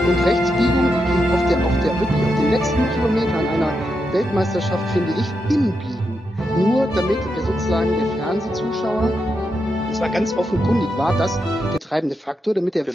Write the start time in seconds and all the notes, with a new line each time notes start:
Already playing: F4 C5 F5
0.00 C2 F3 A3 A5
0.14 C2 F4
0.40 C2 F4
0.51 C2 A3 F4 F5
0.66 C2 F4
0.78 C2 C4
0.91 C2 E4 F4 E5
1.03 C2 A3 F4 F5
1.18 C2 F4
1.31 C2 C4
1.44 C2 F4
1.54 C2 G3 A3 C4 C5
1.69 C2 F4
1.84 F3
1.96 C2 F4
2.07 D2 D3 F#3 A3 A4
2.22 D2 F#4
2.36 E3
2.48 D2 F#4
2.59 D2 F#3 A3 D4 D5
2.75 D2 F#4 C5
2.79 C4
2.86 D2 D4
2.94 B3 B4
3.01 D2 F#4
3.13 D2 D3 F#3 A3 A4
3.26 D2 F#4
3.40 D2 D4
3.53 D2 F#4
3.64 D2 G3 A3 G4
3.77 D2 F#3 F#4
4.07 D2 F#4
4.20 G2 B2 G3 A3 B3 G4 B4 A5
4.35 G2 G4
4.62 G2 G4
4.76 G2 B3
4.89 G2 G4
5.03 G2 D4
5.17 G2 G4
5.30 G2 B3
5.43 G2 G4
5.58 G2 D4
5.71 G2 G4
5.85 G2 B3
5.99 G2 G4
6.25 G2 G4
6.38 D2 D3 F#3 A3 A4 A5
6.52 D2 F#4
6.78 D2 F#4
6.90 D2 A3 D4 D5 D6
7.05 D2 F#4 C5 C6
7.09 C4 C5
7.17 D2 D4
7.25 B3 B4 B5
7.30 D2 F#4
7.43 D2 A3 A4 A5
7.56 D2 F#4
7.69 D2 D4
7.83 D2 F#4
7.95 D2 A3
8.09 D2 F#4
8.21 G3 G4 G5
8.34 D2 F#4
8.46 D2 F#3 A3 F#4 F#5
8.61 D2 F#4
8.87 D2 F#4
8.98 D2 A3 A4 A5
9.12 D2 F#3 F#4
9.17 F#4 F#5
9.26 D2 D4
9.33 G3 G4 G5
9.39 D2 F#4
9.49 D2 A3 A4 A5
9.66 D2 F#4
9.78 D2 D4
9.92 D2 F#4
10.04 D2 A3
10.18 D2 F#4
10.28 B3 B4 B5
10.36 A3 A4 A5
10.44 D2 F#4
10.54 G1 G2 G3 B3 B4 B5
10.70 G2 G4
10.96 G2 G4
11.06 G1 G2 B3 D4 D5 D6
11.22 G2 B3 G4 B4 B5
11.35 G1 G2 D4
11.40 E5
11.44 G2 E4 E6
11.49 G4
11.57 G1 G2 D5 D6
11.61 B3 D4 D5
11.74 G2